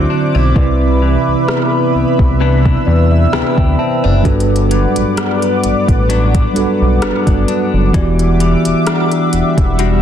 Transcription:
Already playing: clean electric guitar D3 F#3 C4, tine electric piano D3 C4 E4 F#4 C5, analog synth pad C5 D5 E5 D6
0.10 clean electric guitar D4
0.35 analog synth bass B1, clean electric guitar E4
0.54 analog synth bass C2, tine electric piano C3 C4 E4 B4 D5, clean electric guitar C3, analog synth pad B4 E5 B5, kick
1.02 clean electric guitar E3
1.28 analog synth bass C2
1.48 clean electric guitar B3, cross-stick
1.95 analog synth bass C2
2.19 analog synth bass C2, kick
2.40 clean electric guitar E3 B3 D4, analog synth pad E6
2.65 kick
2.86 analog synth bass E2, tine electric piano D5
3.12 tine electric piano E5
3.33 analog synth bass D2, clean electric guitar E3 B3 D4, tine electric piano G5 B5, cross-stick
3.57 analog synth bass D2, tine electric piano E5 G5, kick
3.79 clean electric guitar C4, tine electric piano C5 E5 A5
4.04 analog synth bass F#1, clean electric guitar D4, tine electric piano B4 D5
4.23 analog synth bass G1, clean electric guitar G2, tine electric piano G3 D4 F#4 A4 B4, analog synth pad B4 D5 F#5 D6, kick, closed hi-hat
4.40 closed hi-hat
4.56 closed hi-hat
4.71 clean electric guitar F#3, closed hi-hat
4.96 analog synth bass A1, closed hi-hat
5.17 clean electric guitar B3, cross-stick, closed hi-hat
5.42 closed hi-hat
5.64 analog synth bass A1, closed hi-hat
5.88 analog synth bass A1, kick, closed hi-hat
6.09 clean electric guitar F#3 B3 D4, closed hi-hat
6.35 kick, closed hi-hat
6.54 analog synth bass B1, tine electric piano G3 D4 F#4 A4 B4, closed hi-hat
6.82 analog synth bass B1
7.02 analog synth bass G1, clean electric guitar F#3 B3 D4, cross-stick, closed hi-hat
7.27 analog synth bass G1, kick, closed hi-hat
7.48 clean electric guitar D4, closed hi-hat
7.74 analog synth bass F#1
7.92 analog synth bass E1, tine electric piano E3 B3 F#4 G4 D5, clean electric guitar E3, analog synth pad G3 E5 F#5 D6, kick, closed hi-hat
8.19 closed hi-hat
8.40 clean electric guitar G3, closed hi-hat
8.65 analog synth bass E1, closed hi-hat
8.86 clean electric guitar D4, cross-stick, closed hi-hat
9.12 closed hi-hat
9.33 analog synth bass E1, closed hi-hat
9.58 analog synth bass E1, kick, closed hi-hat
9.79 clean electric guitar G3 D4 F#4, analog synth pad E6, closed hi-hat

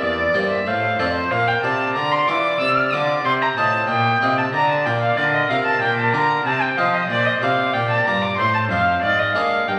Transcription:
Already playing: harpsichord A#3 G4 C5, oboe D5
0.01 harpsichord E2, cello E2, violin D5
0.34 harpsichord G2 A#3 G4 C5, cello G2
0.51 violin E5
0.66 harpsichord A2, cello A2, oboe C5, violin F5
0.99 harpsichord F2 A3 F4 C5, cello F2, violin D5
1.15 violin C5
1.31 cello A#2, harpsichord A#2, oboe A#4, violin F5
1.47 violin G5
1.63 harpsichord C3 F4 D5, cello C3, violin A5
1.95 harpsichord D3, cello D3, oboe D5, violin A#5
2.12 violin C6
2.27 cello E3, harpsichord E3 F4 D5, violin D6
2.60 harpsichord C3, cello C3, violin E6
2.77 violin F6
2.93 cello D3, harpsichord D3 F4 D5, violin D6
3.25 harpsichord C3, cello C3, oboe C5, violin C6
3.42 violin A#5
3.57 cello A2, harpsichord A2 F4 D#5, violin A5
3.88 harpsichord A#2, cello A#2, oboe D#5, violin G5
4.21 cello C3, harpsichord C3 F4 D#5
4.38 violin A5
4.53 harpsichord D3, cello D3, oboe D5, violin A#5
4.70 violin A5
4.85 harpsichord A#2 F4 D5, cello A#2, violin G5
5.02 violin F5
5.17 harpsichord D3, cello D3, oboe A#4, violin D5
5.34 violin D#5
5.50 cello C3, harpsichord C3 F4 A#4, violin F5
5.65 violin A5
5.81 harpsichord A#2, cello A#2, oboe A#4, violin G5
5.98 violin A5
6.13 cello D3, harpsichord D3 F4 A#4, violin A#5
6.45 cello C3, harpsichord C3, oboe C5, violin A5
6.62 violin G5
6.77 cello F3, harpsichord F3 F4 D#5, violin F5
6.94 violin D#5
7.09 cello A#2, harpsichord A#2, violin D5
7.26 violin D#5
7.41 cello C3, harpsichord C3 F4 D5, violin F5
7.73 cello A#2, harpsichord A#2, oboe D5, violin G5
7.90 violin A5
8.06 cello G2, harpsichord G2 F4 D5, violin A#5
8.22 violin D6
8.37 cello A2, harpsichord A2, oboe C5, violin C6
8.54 violin A5
8.70 cello F2, harpsichord F2 F4 C5, violin F5
9.02 cello G#2, harpsichord G#2, violin D5, oboe F5
9.19 violin D#5
9.35 cello G#3, harpsichord G#3 A#3 D4 A#4, violin F5
9.67 cello G2, harpsichord G2, oboe A#4, violin G5

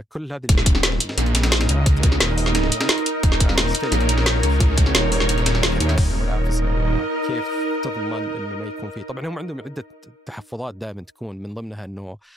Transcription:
0.49 detuned saw bass D#1, synth drone D#4 A#4 D#5, ambient pad D#4, kick, closed hi-hat
0.57 ambient pad A#4, snare
0.66 kick, closed hi-hat
0.75 snare
0.83 snare, closed hi-hat
0.92 snare
1.00 closed hi-hat
1.09 snare
1.14 detuned saw bass A#1, ambient pad A#5, snare, closed hi-hat
1.26 closed hi-hat
1.35 snare, closed hi-hat
1.43 snare, closed hi-hat
1.52 snare, closed hi-hat
1.61 snare, closed hi-hat
1.69 detuned saw bass C#2, closed hi-hat
1.86 kick, closed hi-hat
2.03 kick, closed hi-hat
2.12 snare
2.20 detuned saw bass D#1, snare, closed hi-hat
2.38 closed hi-hat, open hi-hat
2.46 snare
2.55 snare, closed hi-hat
2.63 snare
2.72 closed hi-hat
2.80 snare, closed hi-hat
2.89 snare, closed hi-hat
2.98 closed hi-hat
3.06 closed hi-hat
3.23 detuned saw bass D#1, synth drone C#5, kick, closed hi-hat
3.32 snare
3.40 kick, closed hi-hat
3.49 snare
3.58 snare, closed hi-hat
3.66 snare
3.75 closed hi-hat
3.83 snare
3.92 detuned saw bass A#1, snare, closed hi-hat
4.00 closed hi-hat
4.09 closed hi-hat
4.18 snare
4.26 snare, closed hi-hat
4.35 snare
4.43 detuned saw bass C#2, closed hi-hat
4.60 kick, closed hi-hat
4.78 kick, closed hi-hat
4.86 snare
4.95 detuned saw bass D#1, snare, closed hi-hat
5.12 closed hi-hat, open hi-hat
5.20 snare
5.29 closed hi-hat
5.38 closed hi-hat
5.46 snare, closed hi-hat
5.55 snare
5.63 snare, closed hi-hat
5.72 snare
5.80 detuned saw bass D#2, closed hi-hat
5.89 snare, closed hi-hat
5.98 detuned saw bass D#1, synth drone D#4 A#4 D#5, ambient pad D#4, kick, open hi-hat
6.03 ambient pad A#4
6.08 ambient pad A#5

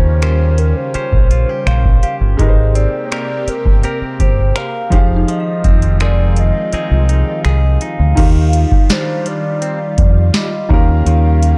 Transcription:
Already playing: fingered electric bass D#2, analog synth pad C#3 G3 C#4 F4, grand piano D#3 A#3 C#4 F4 G4 A#4, clean electric guitar D#3 C#4, soft synth lead C5
0.22 clean electric guitar C#4 G4 C5, synth bell A#4, finger snap, closed hi-hat
0.58 soft synth lead A#4, closed hi-hat
0.77 soft synth lead C5
0.94 clean electric guitar C#4 G4 C5, muted fingered electric bass stroke, closed hi-hat
1.13 fingered electric bass A#1, kick
1.31 clean electric guitar F4, closed hi-hat
1.49 clean electric guitar G4
1.66 fingered electric bass A#1, clean electric guitar C5, soft synth lead F5, finger snap, closed hi-hat
1.85 kick
2.02 clean electric guitar G4, soft synth lead F5, closed hi-hat
2.21 fingered electric bass G1
2.37 fingered electric bass G#1, analog synth pad C3 A#3 G4, grand piano G#3 D#4 G4 A#4, clean electric guitar G#3, synth bell G4, soft synth lead D#5, kick, closed hi-hat
2.42 grand piano B4
2.49 grand piano C5
2.75 clean electric guitar C4, soft synth lead D5, closed hi-hat
3.05 soft synth lead C#5
3.11 clean electric guitar C4 G4 A#4, soft synth lead D5, finger snap, closed hi-hat
3.47 soft synth lead A#4, muted fingered electric bass stroke, closed hi-hat
3.66 fingered electric bass G1, kick
3.83 clean electric guitar C4 G4 A#4, soft synth lead A#4, closed hi-hat
4.02 muted fingered electric bass stroke
4.20 fingered electric bass G1, clean electric guitar G4, soft synth lead C5, kick, closed hi-hat
4.56 clean electric guitar A#4, soft synth lead F5, finger snap, closed hi-hat
4.90 fingered electric bass F1, analog synth pad D#3 G#3 F4, grand piano F3 D#4 G4 G#4, clean electric guitar F3, synth bell C5, soft synth lead F5, kick, closed hi-hat
4.95 grand piano F5
5.16 synth bell D#4
5.28 clean electric guitar F3, soft synth lead D#5, closed hi-hat
5.40 synth bell F5
5.64 fingered electric bass F1, clean electric guitar C4, kick, closed hi-hat
5.82 closed hi-hat
6.00 clean electric guitar C4 D#4 G#4, synth bell A#4, soft synth lead D5, finger snap, closed hi-hat
6.36 soft synth lead D#5, closed hi-hat
6.73 clean electric guitar C4 D#4 G#4, synth bell D#5, muted fingered electric bass stroke, closed hi-hat
6.91 fingered electric bass C2
7.09 clean electric guitar D#4, closed hi-hat
7.45 fingered electric bass C2, clean electric guitar G#4, soft synth lead D#5, finger snap, closed hi-hat
7.81 clean electric guitar D#4, soft synth lead F5, closed hi-hat
7.99 fingered electric bass D2
8.15 fingered electric bass D#2, grand piano D#3 D#4 F4 G4, analog synth pad D#3 G3 F4, clean electric guitar D#3, kick, closed hi-hat, crash
8.20 grand piano F5
8.53 closed hi-hat
8.72 kick
8.90 clean electric guitar G3 D4 F4, soft synth lead C5, snare, closed hi-hat
9.26 clean electric guitar G3, soft synth lead D5, closed hi-hat
9.62 clean electric guitar C4, closed hi-hat
9.98 fingered electric bass F2, kick, closed hi-hat
10.34 clean electric guitar G3, soft synth lead D#5, snare, closed hi-hat
10.69 fingered electric bass D#2, analog synth pad C#3 G3 C#4, grand piano D#3 A#3 C#4 F4 G4, clean electric guitar D#3, soft synth lead F5, kick
10.74 grand piano A#4
11.06 fingered electric bass D#2, clean electric guitar D#3, closed hi-hat
11.43 closed hi-hat

